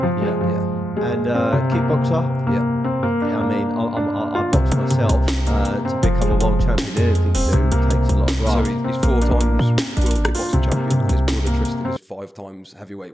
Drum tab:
HH |--------------------------------|--------------------------------|--------------------------------|x---x---x---x---x---x---x-------|
SD |--------------------------------|--------------------------------|--------------------------------|----------------o---------------|

HH |x---x---x-------x---x---x---o---|x---x---x---x---x---x---x-------|x---x---x-------x---xxxxx-x-o---|x---x---x---x---x---x---x-------|
SD |----------------o---------------|----------------o---------------|----------------o---------r-----|----------------o---------------|